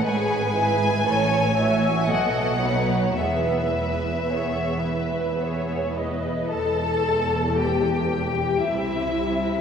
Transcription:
<<
  \new Staff \with { instrumentName = "Violin section" } { \time 3/4 \key e \major \tempo 4 = 56 gis''2 fis''4 | e''2~ e''8 r8 | \key e \minor a''4 g''4 e''4 | }
  \new Staff \with { instrumentName = "Viola section" } { \time 3/4 \key e \major b'4 cis''8 e''8 dis''8 cis''8 | b'4 cis''8 b'8 cis''8 dis''8 | \key e \minor a'4 g'4 e'4 | }
  \new Staff \with { instrumentName = "Violin section" } { \time 3/4 \key e \major <gis' b'>8 <e' gis'>8 <cis' a'>8 <fis' cis''>8 <fis' a'>8 <dis' b'>8 | <b gis'>8 <e' b'>8 <b gis'>8 <e' b'>8 <b gis'>8 <e' b'>8 | \key e \minor a'4 g'4 e'4 | }
  \new Staff \with { instrumentName = "Cello section" } { \clef bass \time 3/4 \key e \major gis,4 a,4 b,4 | e,2. | \key e \minor e,2 c4 | }
  \new Staff \with { instrumentName = "Double bass section" } { \clef bass \time 3/4 \key e \major gis,,4 a,,4 b,,4 | e,,2. | \key e \minor e,,2 c,4 | }
>>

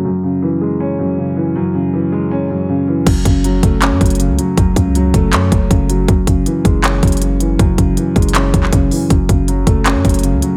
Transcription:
<<
  \new Staff \with { instrumentName = "Grand piano" } { \clef bass \time 4/4 \key fis \minor \tempo 4 = 159 fis,8 cis8 e8 gis8 cis'8 fis,8 cis8 e8 | fis,8 cis8 e8 gis8 cis'8 fis,8 cis8 e8 | fis,8 cis8 fis8 a8 cis'8 fis,8 cis8 fis8 | fis,8 cis8 fis8 a8 cis'8 fis,8 cis8 fis8 |
fis,8 cis8 e8 gis8 cis'8 fis,8 cis8 e8 | fis,8 cis8 e8 gis8 cis'8 fis,8 cis8 e8 | fis,8 cis8 fis8 a8 cis'8 fis,8 cis8 fis8 | }
  \new Staff \with { instrumentName = "808-style bass" } { \clef bass \time 4/4 \key fis \minor r1 | r1 | fis,,8 fis,,4 fis,,8. fis,16 fis,,8. cis,16 r8 | fis,,8 cis,4 fis,,8 fis,8 fis,,8 fis,,4 |
fis,,8 fis,,8 r8 fis,,4 fis,,4. | fis,,8 fis,,8 r8 fis,,4 fis,,8 fis,,8 r8 | fis,,8 fis,,4 fis,,8. fis,16 fis,,8. cis,16 r8 | }
  \new DrumStaff \with { instrumentName = "Drums" } \drummode { \time 4/4 r4 r4 r4 r4 | r4 r4 r4 r4 | <cymc hh bd>8 <hh bd>8 hh8 <hh bd>8 <hc hh>8 <hh bd>32 hh32 hh32 hh32 hh8 hh8 | <hh bd>8 <hh bd>8 hh8 <hh bd>8 <hc hh>8 <hh bd>8 <hh bd>8 hh8 |
<hh bd>8 <hh bd>8 hh8 <hh bd>8 <hc hh>8 <hh bd>32 hh32 hh32 hh32 hh8 hh8 | <hh bd>8 <hh bd>8 \tuplet 3/2 { hh16 r16 r16 <hh bd>16 hh16 hh16 } <hc hh>8 <hh bd>16 hc16 <hh bd>8 hho8 | <hh bd>8 <hh bd>8 hh8 <hh bd>8 <hc hh>8 <hh bd>32 hh32 hh32 hh32 hh8 hh8 | }
>>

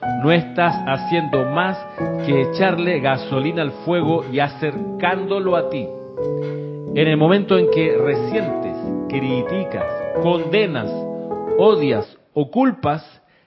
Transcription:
<<
  \new Staff \with { instrumentName = "Grand piano" } { \time 3/4 \key d \lydian \tempo 4 = 91 fis''4 gis''4 d''4 | cis''8 b'4. gis'4 | gis'4 g'8 g'8 c''4 | b'2 a'16 b'16 a'16 fis'16 |
gis'16 e'16 fis'4 gis'16 b'16 cis''8 d''16 cis''16 | b'4.~ b'16 gis'16 a'8. gis'16 | }
  \new Staff \with { instrumentName = "Grand piano" } { \clef bass \time 3/4 \key d \lydian b,4 fis2 | e4 gis2 | c4 g2 | d4 <fis a d'>2 |
b,4 <fis b d'>2 | e4 <gis b e'>2 | }
>>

